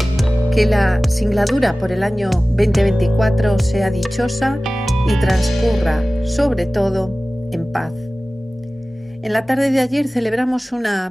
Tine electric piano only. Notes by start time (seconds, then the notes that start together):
Already playing: F3 C4 G4 A4 D#5
0.17 A#2 A#3 A4
0.22 C5 D5
2.72 A2 A3 G4
2.77 B4 C#5
5.24 A#2 A#3
5.31 A4 C5
5.38 D5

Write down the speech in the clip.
Que la singladura por el año 2024 sea dichosa y transcurra, sobre todo, en paz. En la tarde de ayer celebramos una